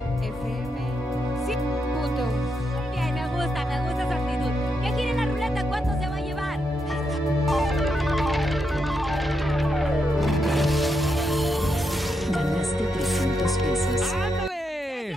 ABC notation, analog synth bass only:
X:1
M:4/4
L:1/8
Q:1/4=83
K:Dm
V:1 name="Analog synth bass" clef=bass
=B,, B,, B,, B,, B,, B,, B,, B,, | =B,, B,, B,, B,, B,, B,, B,, B,, | D, D, D, D, D, D, D, D, | D, D, D, D, D, D, D, D, |
^F,, F,, F,, F,, F,, F,, F,, F,, |]